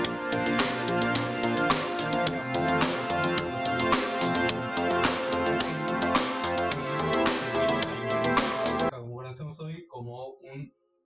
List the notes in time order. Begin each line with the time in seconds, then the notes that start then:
Already playing: A#3 D4 F4 F5
0.05 A#1 C5, kick, closed hi-hat
0.32 A#1, closed hi-hat
0.46 A#1, closed hi-hat
0.60 A#1, kick, snare, clap, closed hi-hat
0.88 A#1, closed hi-hat
1.02 A#1, closed hi-hat
1.15 A#1, kick, snare, closed hi-hat
1.43 A#2, closed hi-hat
1.57 A#1, closed hi-hat
1.71 F1, kick, snare, clap, closed hi-hat
1.99 A#1, open hi-hat
2.13 A#1, closed hi-hat
2.27 F2 A3 C4, kick, closed hi-hat
2.54 F2, closed hi-hat
2.68 F2, closed hi-hat
2.82 F2, kick, snare, clap, closed hi-hat
3.10 F2, closed hi-hat
3.24 F2, closed hi-hat
3.38 F2, kick, closed hi-hat
3.65 F1, closed hi-hat
3.79 F2, closed hi-hat
3.93 C2, kick, snare, clap, closed hi-hat
4.21 F2, open hi-hat
4.35 F2, closed hi-hat
4.49 F2, kick, closed hi-hat
4.77 F2, closed hi-hat
4.91 F2, closed hi-hat
5.05 F2, kick, snare, clap, closed hi-hat
5.32 F2, closed hi-hat
5.46 F2, closed hi-hat
5.60 F2, kick, snare, closed hi-hat
5.88 F1, closed hi-hat
6.02 F2, closed hi-hat
6.16 C2, kick, snare, clap, closed hi-hat
6.44 F2, open hi-hat
6.58 F2, closed hi-hat
6.71 E2 E4 G4 E5, kick, closed hi-hat
6.99 E2, closed hi-hat
7.13 E2, closed hi-hat
7.27 E2, kick, snare, clap, closed hi-hat
7.55 E2, closed hi-hat
7.69 E2, closed hi-hat
7.82 E2, kick, closed hi-hat
8.10 E1, closed hi-hat
8.24 E2, closed hi-hat
8.38 D2, kick, snare, clap, closed hi-hat
8.66 E2, open hi-hat
8.79 E2, closed hi-hat